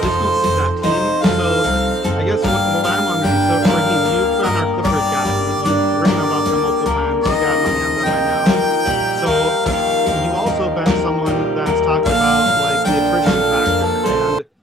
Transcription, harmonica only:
\new Staff \with { instrumentName = "Harmonica" } { \time 6/8 \key g \minor \tempo 4. = 50 c''4 c''8 f''4 r8 | f''8 f''8 g''8 f''4 ees''8 | d''4 d''8 d''4 r8 | ees''4 g''4. f''8 |
f''4 r2 | f''4 g''8 f''8. a'16 c''8 | }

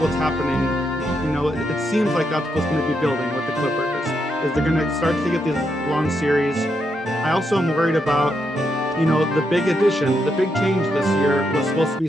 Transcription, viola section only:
\new Staff \with { instrumentName = "Viola section" } { \time 3/4 \key bes \major \tempo 4 = 120 c'2 c'8 r8 | d'4 d'4 c'4 | d'2 c'4 | bes4 bes4 g4 |
a2 a8 r8 | \key g \minor a4 a4 a4 | g4 g4 g4 | g2 a4 | }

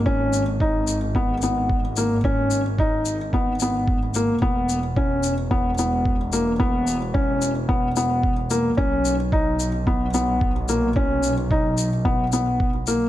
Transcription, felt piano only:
\new Staff \with { instrumentName = "Felt piano" } { \time 4/4 \key gis \minor \tempo 4 = 110 cis'4 dis'4 b8 b4 ais8 | cis'4 dis'4 b8 b4 ais8 | b4 cis'4 b8 b4 ais8 | b4 cis'4 b8 b4 ais8 |
cis'4 dis'4 b8 b4 ais8 | cis'4 dis'4 b8 b4 ais8 | }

